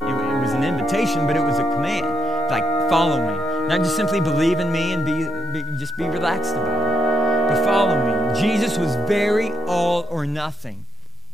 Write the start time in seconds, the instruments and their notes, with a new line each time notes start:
Already playing: bassoon G#2, french horn C#4, oboe A#4, clarinet F#5, flute C#6
0.28 clarinet G#5
0.52 clarinet F#5
0.79 bassoon A#2, french horn D4, oboe A#4, clarinet F5, flute D6
1.99 bassoon D#3, french horn D#4, oboe A#4, clarinet F5, flute D#6
3.27 clarinet D#5, flute D#6
4.62 flute F6
5.33 flute F#6
6.00 bassoon D#2, french horn A#3, oboe F#4, clarinet D#5, flute F#5